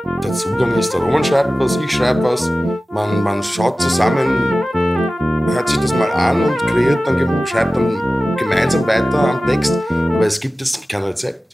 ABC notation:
X:1
M:2/4
L:1/16
Q:"Swing 16ths" 1/4=128
K:F
V:1 name="Trumpet"
F G A2 B2 A c | A2 G F/2 F/2 F4 | F G A2 B2 A z | F6 z2 |
F G A/2 B/2 A B2 A c | A2 G F F2 F2 | F G A2 B2 A c | B/2 c/2 B B A B2 G2 |
F G A2 B2 A c | A2 G F F4 | F G A2 B2 A z |]
V:2 name="Euphonium"
z2 A,2 z2 A,2 | z2 A,2 z2 A,2 | z2 A,2 z2 A,2 | z2 A,2 z2 A,2 |
z2 A,2 z2 A,2 | z2 A,2 z2 A,2 | z2 A,2 z2 A,2 | z2 B,2 z2 B,2 |
z2 A,2 z2 A,2 | z2 A,2 z2 A,2 | z2 A,2 z2 A,2 |]
V:3 name="Euphonium" clef=bass
z2 F,2 z2 F,2 | z2 F,2 z2 F,2 | z2 F,2 z2 F,2 | z2 F,2 z2 F,2 |
z2 F,2 z2 F,2 | z2 F,2 z2 F,2 | z2 F,2 z2 F,2 | z2 D,2 z2 D,2 |
z2 F,2 z2 F,2 | z2 F,2 z2 F,2 | z2 F,2 z2 F,2 |]
V:4 name="Tuba" clef=bass
F,,,4 C,,4 | F,,,4 C,,4 | D,,4 E,,4 | z8 |
F,,4 C,,4 | F,,4 _E,,4 | D,,4 F,,4 | B,,,4 F,,4 |
F,,,4 C,,4 | F,,,4 C,,4 | D,,4 E,,4 |]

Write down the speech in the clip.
der Zugang ist, der Roman schreibt was, ich schreibe was, man, man schaut zusammen, hört sich das mal an und kreiert dann, schreibt dann gemeinsam weiter am Text. Aber es gibt jetzt kein Rezept.